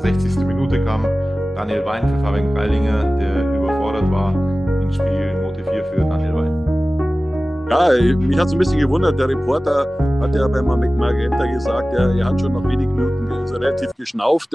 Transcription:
<<
  \new Staff \with { instrumentName = "Grand piano" } { \time 6/8 \key fis \major \tempo 4. = 60 fis8 cis'8 ais'8 cis''8 ais'8 cis''8 | cis8 gis8 cis'8 eis'8 <cis' cis''>8 <gis' gis''>8 | fis8 cis'8 ais'8 cis''8 ais'8 cis''8 | dis8 ais8 dis'8 fis'8 dis'8 ais'8 |
fis8 cis'8 fis'8 ais'8 fis'8 cis''8 | cis8 gis8 eis'8 gis'8 <eis' gis''>8 cis''8 | fis8 cis'8 fis'8 ais'8 fis'8 cis''8 | }
  \new Staff \with { instrumentName = "Fingered electric bass" } { \clef bass \time 6/8 \key fis \major fis,,4 fis,,2 | cis,4 cis,2 | fis,,4 fis,,2 | dis,4 dis,2 |
fis,,4 fis,,2 | cis,4 cis,2 | fis,,4 fis,,2 | }
>>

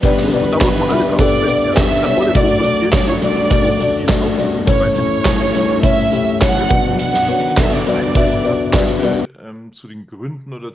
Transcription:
<<
  \new Staff \with { instrumentName = "Violin section" } { \time 4/4 \key d \major \tempo 4 = 104 b'8 b'4. d''4 e''4 | d''4 d''16 cis''16 d''4. r4 | cis''8 cis''4. e''4 fis''4 | fis''4 e''16 d''16 d''4. r4 | }
  \new Staff \with { instrumentName = "Felt piano" } { \time 4/4 \key d \major <b d' g' d''>8 <b d' g' d''>8 <b d' g' d''>8 <b d' g' e''>8 <b d' g' a'>8 <b d' g' d''>8 <b d' g' d''>8 <b d' g' cis''>8 | <a d' fis' d''>8 <a d' fis' d''>8 <a d' fis' cis''>8 <a d' fis' d''>8 <a d' fis' d''>8 <a d' fis' d''>8 <a d' fis' d''>8 <a d' fis' d''>8 | <a cis' e' cis''>8 <a cis' e' cis''>8 <a cis' e' cis''>8 <a cis' e' cis''>8 <a cis' e' cis''>8 <a cis' e' g'>8 <a cis' e' cis''>8 <b d' fis' d''>8~ | <b d' fis' d''>8 <b d' fis' cis''>8 <b d' fis' a'>8 <b d' fis' d''>8 <b d' fis' e''>8 <b d' fis' d''>8 <b d' fis' d''>8 <b d' fis' d''>8 | }
  \new Staff \with { instrumentName = "Felt piano" } { \clef bass \time 4/4 \key d \major <g, d>1 | <fis, fis>1 | <a, e>2.~ <a, e>8 <b, fis>8~ | <b, fis>2.~ <b, fis>8 r8 | }
  \new DrumStaff \with { instrumentName = "Drums" } \drummode { \time 4/4 <hh bd>16 sn16 hh8 <hc hh bd sn>16 hh16 hh8 <hh bd>8 hh8 <hc hh bd sn>8 hh8 | <hh bd>8 hh8 <hc hh bd sn>16 hh16 hh8 <hh bd>8 hh8 <hc hh bd sn>8 hh8 | <hh bd>8 hh8 <hc hh bd sn>8 hh8 <hh bd>8 hh8 <hc hh bd sn>8 <hh bd>8 | hh16 sn16 hh8 <hc hh bd sn>8 hh8 <hh bd>8 hh8 <hc hh bd sn>8 hh8 | }
>>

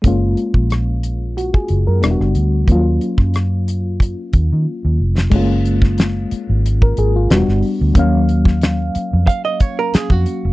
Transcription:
<<
  \new Staff \with { instrumentName = "Hollow-body jazz guitar" } { \time 4/4 \key fis \major \tempo 4 = 91 r1 | r1 | r1 | r2 eis''16 dis''16 cis''16 ais'16 gis'16 fis'8. | }
  \new Staff \with { instrumentName = "FM electric piano" } { \time 4/4 \key fis \major r2 fis'16 gis'8 ais'8 r8. | r1 | r2 r16 ais'16 gis'16 eis'8 r8. | r1 | }
  \new Staff \with { instrumentName = "FM electric piano" } { \time 4/4 \key fis \major <gis ais cis' eis'>2. <g b d' e' fis'>4 | <eis fis ais cis' eis'>1 | <gis a ais cis' eis'>2. <g b d' fis'>4 | <eis fis ais cis' eis''>1 | }
  \new Staff \with { instrumentName = "Fingered electric bass" } { \clef bass \time 4/4 \key fis \major fis,,8 r16 ais,,4. r16 fis,,16 fis,16 e,,16 fis,,16 d,8 | dis,8 r16 fis,4. r16 dis,16 dis16 r16 dis,16 eis,,8 | fis,,4. r16 gis,,8. gis,,8 e,,16 g,,16 r16 d,16 | dis,4. r16 eis,16 r4 r16 eis,16 r16 eis,,16 | }
  \new DrumStaff \with { instrumentName = "Drums" } \drummode { \time 4/4 <hh bd>8 hh16 bd16 <hh ss>8 hh8 hh16 bd16 hh8 <hh ss>16 ss16 hh8 | <hh bd>8 hh16 <bd ss>16 <hh ss>8 hh8 <hh bd>8 <hh bd>8 r8. sn16 | <cymc bd>8 hh16 <bd sn>16 <hh sn>8 hh8 hh16 bd16 hh8 <hh sn>16 sn16 hho8 | <hh bd>8 hh16 <bd sn>16 <hh sn>8 hh8 <hh bd>8 <hh bd>8 <hh sn>16 bd16 hh8 | }
>>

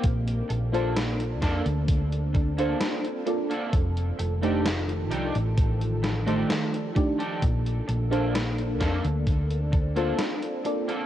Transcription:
<<
  \new Staff \with { instrumentName = "FM electric piano" } { \time 4/4 \key bes \major \tempo 4 = 65 r8. <bes d' f' a' c''>16 r4. r16 <bes d' f' a' c''>8. <bes d' f' a' d''>16 r16 | r8. <a d' ees' g' c''>16 r4. r16 <ees a g' c'' d''>8. <a d' ees' g' d''>16 r16 | r8. <bes d' f' a' c''>16 r4. r16 <bes d' f' a' c''>8. <bes d' f' a' d''>16 r16 | }
  \new Staff \with { instrumentName = "Clean electric guitar" } { \time 4/4 \key bes \major r8. <bes d' a'>16 r8 <bes d' a'>16 r4 <bes d' a'>16 r8. <bes d' a'>16 | r8. <d' ees' g' a'>16 r8 <d' ees' g' a'>16 r4 <d' ees' g' a'>16 r8. <d' ees' g' a'>16 | r8. <bes d' a'>16 r8 <bes d' a'>16 r4 <bes d' a'>16 r8. <bes d' a'>16 | }
  \new Staff \with { instrumentName = "String machine" } { \time 4/4 \key bes \major << { <d' a'>1 | <ees f>1 | d'1 | } \\ { bes2 c'2 | r1 | bes2 c'2 | } >> }
  \new Staff \with { instrumentName = "Fingered electric bass" } { \clef bass \time 4/4 \key bes \major bes,,8 bes,,4 f,16 d,4~ d,16 r4 | f,,8 f,,4 c,16 a,,4~ a,,16 r4 | bes,,8 bes,,4 f,16 d,4~ d,16 r4 | }
  \new DrumStaff \with { instrumentName = "Drums" } \drummode { \time 4/4 <hh bd>16 hh16 hh16 hh16 <hh sn>16 hh16 <hh bd sn>16 hh16 <hh bd>16 hh16 <hh bd>16 hh16 <hh sn>16 hh16 hh16 hh16 | <hh bd>16 hh16 hh16 hh16 <hh sn>16 hh16 hh16 hh16 <hh bd>16 hh16 <hh sn>16 hh16 <hh sn>16 hh16 <hh bd>16 hh16 | <hh bd>16 hh16 hh16 hh16 <hh sn>16 hh16 <hh bd sn>16 hh16 <hh bd>16 hh16 <hh bd>16 hh16 <hh sn>16 hh16 hh16 hh16 | }
>>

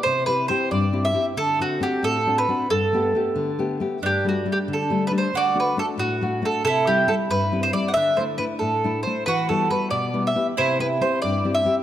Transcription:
<<
  \new Staff \with { instrumentName = "Mandolin" } { \time 6/8 \key g \major \tempo 4. = 92 c''8 b'8 c''8 d''8. e''8 r16 | a'8 fis'8 g'8 a'8. b'8. | a'2~ a'8 r8 | g'8 fis'8 g'8 a'8. b'16 c''8 |
d''8 b'8 a'8 fis'4 a'8 | a'8 g'8 a'8 b'8. c''16 d''16. fis''32 | e''8 c''8 b'8 a'4 c''8 | b'8 a'8 b'8 d''8. e''8 r16 |
c''8 b'8 c''8 d''8. e''8 r16 | }
  \new Staff \with { instrumentName = "Mandolin" } { \time 6/8 \key g \major r2. | r2. | r2. | d'2. |
fis'2. | e'2. | d'2~ d'8 r8 | fis'2. |
e'2. | }
  \new Staff \with { instrumentName = "Nylon-string guitar" } { \time 6/8 \key g \major c8 <c' e' g'>8 <c' e' g'>8 g,8 <c' e' g'>8 <c' e' g'>8 | d8 <c' d' fis'>8 <c' d' fis'>8 a,8 <c' d' fis'>8 <c' d' fis'>8 | g,8 <a b g'>8 <a b g'>8 d8 <a b g'>8 <a b g'>8 | g,8 <g a d'>8 <g a d'>8 d8 <g a d'>8 <g a d'>8 |
d8 <a d' fis'>8 <a d' fis'>8 a,8 <a d' fis'>8 <a d' fis'>8 | c8 <g c' e'>8 <g c' e'>8 g,8 <g c' e'>8 <g c' e'>8 | d8 <a d' e'>8 <a d' e'>8 a,8 <a d' e'>8 <a d' e'>8 | e8 <g b e'>8 <g b e'>8 b,8 <g b e'>8 <b e' g'>8 |
c8 <c' e' g'>8 <c' e' g'>8 g,8 <c' e' g'>8 <c' e' g'>8 | }
>>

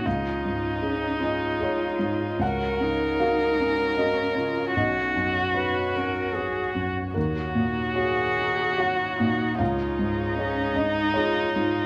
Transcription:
<<
  \new Staff \with { instrumentName = "String section" } { \time 3/4 \key des \mixolydian \tempo 4 = 76 << { <des' ees''>2. | <des' des''>2.~ | <des' des''>2. | <ees' des''>2.~ |
<ees' des''>2. | } \\ { aes'2. | bes'2. | fis'2.~ | fis'2. |
aes'2. | } >> }
  \new Staff \with { instrumentName = "Felt piano" } { \time 3/4 \key des \mixolydian << { f''4. ees''8 des''4 | ges''4 f''4 ees''4 | ees''4 cis''4 r4 | bes'2 ges''4 |
f''4. ees''8 des''4 | } \\ { des,8 aes,8 <ees' aes'>8 des'8 <ees' aes'>8 aes,8 | des,8 des8 <ges' bes'>8 des'8 <ges' bes'>8 des8 | b,,8 fis,8 <fis' b'>8 cis'8 <fis' b'>8 fis,8 | ees,8 bes,8 <ges' des''>8 ees'8 <ges' des''>8 bes,8 |
des,8 aes,8 <aes' des''>8 ees'8 aes'8 aes,8 | } >> }
  \new Staff \with { instrumentName = "Violin" } { \time 3/4 \key des \mixolydian ees'2. | bes'2. | fis'2~ fis'8. r16 | ges'2. |
ees'2. | }
  \new Staff \with { instrumentName = "Cello" } { \time 3/4 \key des \mixolydian f'4 des'8 f'4. | ges'8 ees'4. des'8 f'8 | fis'4 b'8 bes'8 aes'8 fis'8 | r4 aes'4 ges'8 ees'8 |
f'4 des'8 ees'8 f'8 f'8 | }
>>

